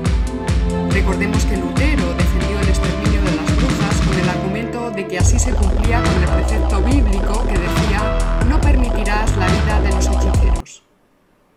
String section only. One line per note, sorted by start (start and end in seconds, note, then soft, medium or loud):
0.06 1.75 F2 medium
0.06 1.75 F3 medium
0.06 1.75 A4 medium
0.06 1.75 C5 medium
1.77 3.47 C2 medium
1.77 3.47 C3 medium
1.77 3.47 E4 medium
1.77 3.47 D5 medium
3.49 5.18 D2 medium
3.49 5.18 D3 medium
3.49 5.18 F4 medium
3.49 5.18 C5 medium